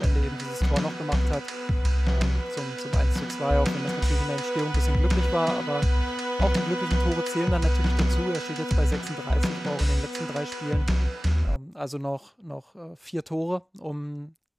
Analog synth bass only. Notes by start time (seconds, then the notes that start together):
0.04 C2
0.60 C2
1.12 C2
1.84 C2
2.19 C2
2.93 C2
3.50 C2
4.02 C2
4.73 C2
5.10 C2
5.82 C2
6.39 C2
6.91 C2
7.63 C2
8.00 C2
8.71 C2
9.29 C2
9.80 C2
10.88 C2
11.24 D#2
11.46 G1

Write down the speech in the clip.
Ende eben dieses Tor noch gemacht hat ähm, zum, zum 1 zu 2, auch wenn das natürlich in der Entstehung ein bisschen glücklich war, aber auch die glücklichen Tore zählen dann natürlich dazu. Er steht jetzt bei 36, braucht in den letzten drei Spielen also noch, noch äh, vier Tore, um